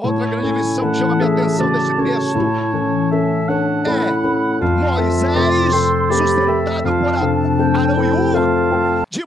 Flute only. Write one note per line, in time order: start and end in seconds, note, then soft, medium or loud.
0.04 0.40 A5 soft
0.43 0.83 G#5 soft
0.82 3.89 A5 soft
3.88 4.60 B5 soft
4.60 5.36 A5 soft
5.35 6.12 C6 soft
6.10 6.59 B5 soft
6.86 8.31 A5 soft
8.35 9.04 A5 soft